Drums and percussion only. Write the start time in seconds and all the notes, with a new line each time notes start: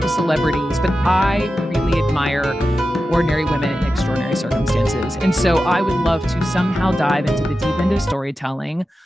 0.02 high conga
0.18 high bongo, high conga
0.36 high bongo
0.53 high bongo, high conga
0.71 high bongo, high conga
0.88 high bongo, low bongo, high conga
1.05 high bongo, high conga
1.22 high bongo, high conga
1.40 high bongo, high conga
1.57 high bongo, high conga
1.75 high bongo, high conga, low conga
1.92 high bongo, high conga, low conga
2.10 high conga
2.26 high bongo, low bongo, high conga
2.43 high bongo, high conga
2.61 high bongo, high conga
2.78 high conga
2.95 high bongo, high conga
3.13 high bongo
3.29 high bongo, high conga
3.46 high bongo, high conga
3.63 high bongo, low bongo, high conga
3.81 high bongo, high conga
3.98 high bongo, high conga
4.16 high bongo, high conga
4.32 high bongo, high conga
4.50 high bongo, high conga, low conga
4.68 high bongo, high conga, low conga
4.85 high conga
5.02 high bongo, low bongo, high conga
5.20 high bongo, high conga
5.37 high bongo, high conga
5.54 high conga
5.72 high bongo, high conga
5.89 high bongo
6.06 high bongo, high conga
6.24 high bongo, high conga
6.41 high bongo, low bongo, high conga
6.58 high bongo, high conga
6.75 high bongo, high conga
6.93 high bongo, high conga
7.10 high bongo, high conga
7.27 high bongo, high conga, low conga
7.45 high bongo, high conga
7.63 high conga
7.79 high bongo, low bongo, high conga
7.97 high bongo, high conga